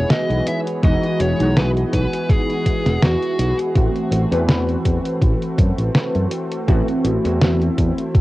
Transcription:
Already playing: synth keys E3 G#3 D#4 B4, analog synth pad E3 B3 F#4 G#4, lead electric guitar C#5
0.10 lead electric guitar D#5, snare, closed hi-hat
0.30 fingered electric bass B1, closed hi-hat
0.47 lead electric guitar E5, closed hi-hat
0.67 closed hi-hat
0.82 fingered electric bass E1, synth keys E3 G#3 D#4 F#4, lead electric guitar D#5, kick, closed hi-hat
1.03 closed hi-hat
1.20 fingered electric bass E1, lead electric guitar C#5, closed hi-hat
1.39 fingered electric bass B1, synth keys E3 G#3 D#4 F#4, closed hi-hat
1.57 lead electric guitar B4, snare, closed hi-hat
1.77 closed hi-hat
1.93 fingered electric bass B1, lead electric guitar B4, kick, closed hi-hat
2.13 closed hi-hat
2.29 lead electric guitar G#4, kick, closed hi-hat
2.50 closed hi-hat
2.66 kick, closed hi-hat
2.86 fingered electric bass E1, snare, closed hi-hat
3.03 fingered electric bass E2, lead electric guitar F#4, snare, closed hi-hat
3.23 closed hi-hat
3.39 fingered electric bass B1, closed hi-hat
3.59 closed hi-hat
3.75 fingered electric bass A1, synth keys E3 A3 C4 F#4, analog synth pad A3 C4, kick, closed hi-hat
3.96 closed hi-hat
4.11 fingered electric bass A1, closed hi-hat
4.31 fingered electric bass E2, synth keys E3 A3 C4 B4, closed hi-hat
4.49 snare, closed hi-hat
4.69 closed hi-hat
4.85 fingered electric bass E2, kick, closed hi-hat
5.05 closed hi-hat
5.21 fingered electric bass A1, kick, closed hi-hat
5.42 closed hi-hat
5.58 fingered electric bass F#2, kick, closed hi-hat
5.78 fingered electric bass A1, closed hi-hat
5.95 snare, closed hi-hat
6.15 fingered electric bass F#2, closed hi-hat
6.31 closed hi-hat
6.52 closed hi-hat
6.67 fingered electric bass A1, synth keys E3 A3 C4 F#4, analog synth pad E4, kick, closed hi-hat
6.88 closed hi-hat
7.04 fingered electric bass A1, closed hi-hat
7.23 fingered electric bass E2, synth keys E3 A3 C4 F#4, closed hi-hat
7.42 snare, closed hi-hat
7.62 closed hi-hat
7.78 fingered electric bass E2, kick, closed hi-hat
7.98 closed hi-hat
8.15 kick, closed hi-hat

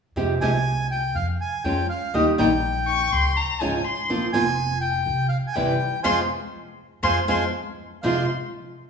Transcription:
0.16 upright bass F2, nylon-string guitar C3 F3 G#3 C4 G4
0.41 upright bass C2, nylon-string guitar C3 F3 G#3 C4 G4, bandoneon G#5
0.91 bandoneon G5
1.15 upright bass F2, bandoneon F5
1.41 bandoneon G#5
1.64 upright bass F2, nylon-string guitar F3 G#3 C#4 F4, bandoneon G5
1.89 bandoneon F5
2.14 upright bass D#2, nylon-string guitar D#3 G3 A#3 D#4 G4, bandoneon D#5
2.38 upright bass A#1, nylon-string guitar D#3 G3 A#3 D#4 G4, bandoneon G5
2.88 violin C#6
3.12 upright bass C#2, violin C6
3.37 violin A#5
3.61 upright bass G#1, nylon-string guitar C#3 F3 G#3 C#4 F4, violin G#5
3.85 violin C6
4.10 upright bass A#1, nylon-string guitar F3 A#3 C4 F4
4.33 upright bass F1, nylon-string guitar F3 A#3 C4 F4, bandoneon G#5
4.81 bandoneon G5
5.06 upright bass C2
5.29 bandoneon F5
5.47 bandoneon G#5
5.53 upright bass G1, nylon-string guitar C3 E3 G3 C4 E4, bandoneon G5
6.03 upright bass F2, nylon-string guitar F3 G#3 C4, bandoneon C5 F5 G#5, violin C6
7.03 upright bass F2, nylon-string guitar F3 G#3 C4, bandoneon C5 F5 G#5, violin C6
7.28 upright bass F2, nylon-string guitar F3 G#3 C4, bandoneon C5 F5 G#5, violin C6
8.03 upright bass F2, nylon-string guitar F2 C3 F3 G#3 C4 F4, bandoneon F5, violin C6

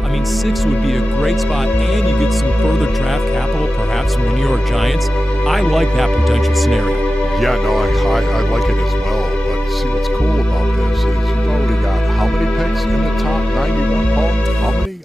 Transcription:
Already playing: string section A3 E4 G4 B4
0.02 sub bass E1
0.09 string section C#5
0.58 sub bass E1
1.73 sub bass A1
2.50 sub bass A1
2.89 sub bass E1
4.04 sub bass G1, string section D4
4.81 sub bass G1
6.17 sub bass D2
6.73 sub bass D1
7.89 sub bass G1
8.65 sub bass G1
9.04 sub bass D1
10.19 sub bass A1, string section A3
10.29 string section E4
10.96 sub bass A1
12.32 sub bass E1
12.47 string section C#5
12.89 sub bass E1
14.04 sub bass A1
14.81 sub bass A1

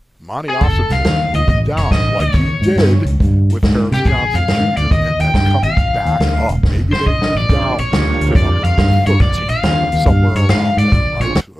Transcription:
0.49 overdriven electric guitar G#4
0.61 fingered electric bass F1, overdriven electric guitar A4, kick, closed hi-hat
0.90 fingered electric bass C2, overdriven electric guitar F5, snare, closed hi-hat
1.05 fingered electric bass D#2, snare, closed hi-hat
1.34 fingered electric bass D2, overdriven electric guitar D#5, closed hi-hat
1.48 fingered electric bass A1, overdriven electric guitar D#5, kick, closed hi-hat
1.76 fingered electric bass F1, overdriven electric guitar C#5, snare, closed hi-hat
1.91 fingered electric bass A1, overdriven electric guitar D#5, kick, snare, closed hi-hat
2.19 fingered electric bass D2, overdriven electric guitar C#5, closed hi-hat
2.34 fingered electric bass D#2, kick, snare, closed hi-hat
2.61 fingered electric bass G#2, closed hi-hat
2.76 fingered electric bass G2, snare, closed hi-hat
3.05 fingered electric bass C#2, closed hi-hat
3.20 fingered electric bass G2, kick, closed hi-hat
3.50 closed hi-hat
3.63 fingered electric bass G#2, kick, snare, closed hi-hat
3.91 fingered electric bass C3, overdriven electric guitar G4, snare, closed hi-hat
4.05 fingered electric bass A#1, overdriven electric guitar G#4, kick, snare, closed hi-hat
4.34 fingered electric bass F2, overdriven electric guitar F5, closed hi-hat
4.48 fingered electric bass G#2, snare, closed hi-hat
4.77 fingered electric bass D2, overdriven electric guitar D5, closed hi-hat
4.91 fingered electric bass D#2, overdriven electric guitar D#5, kick, closed hi-hat
5.20 fingered electric bass D#2, overdriven electric guitar G5, closed hi-hat
5.34 fingered electric bass G2, overdriven electric guitar G5, kick, snare, closed hi-hat
5.63 fingered electric bass G#1, overdriven electric guitar F5, closed hi-hat
5.77 fingered electric bass A#1, kick, closed hi-hat
6.05 fingered electric bass D#2, closed hi-hat
6.20 fingered electric bass D2, snare, closed hi-hat
6.48 fingered electric bass E1, closed hi-hat
6.63 fingered electric bass F1, kick, snare
6.93 overdriven electric guitar C5, snare
7.07 fingered electric bass A#1, overdriven electric guitar D#5, kick
7.22 snare
7.35 fingered electric bass A1, overdriven electric guitar D5
7.49 fingered electric bass A#1, tonewheel organ C4 D4 F4 G#4, kick, closed hi-hat
7.78 fingered electric bass A#1, overdriven electric guitar C#5, closed hi-hat
7.92 fingered electric bass D2, tonewheel organ A#3 D4 F4 G4, snare, closed hi-hat
8.21 fingered electric bass D2, closed hi-hat
8.35 fingered electric bass F2, overdriven electric guitar D5, kick, closed hi-hat
8.64 fingered electric bass F2, overdriven electric guitar F5, closed hi-hat
8.78 fingered electric bass G2, kick, snare, closed hi-hat
9.06 fingered electric bass G2, overdriven electric guitar C#5, closed hi-hat
9.20 fingered electric bass A#1, overdriven electric guitar D5, kick, snare, closed hi-hat
9.49 fingered electric bass A#1, overdriven electric guitar F5, closed hi-hat
9.63 fingered electric bass D#2, tonewheel organ C4 D4 F4 G#4, snare, closed hi-hat
9.92 fingered electric bass D#2, closed hi-hat
10.06 fingered electric bass G2, kick, closed hi-hat
10.35 fingered electric bass G2, overdriven electric guitar C#5, closed hi-hat
10.49 fingered electric bass G#2, overdriven electric guitar F5, snare, closed hi-hat
10.77 fingered electric bass G#2, overdriven electric guitar D5, closed hi-hat
10.92 fingered electric bass A#1, kick, snare, closed hi-hat
11.20 fingered electric bass A#1, tonewheel organ C4 D4 F4 G#4, overdriven electric guitar C#5, closed hi-hat
11.35 fingered electric bass D2, snare, closed hi-hat

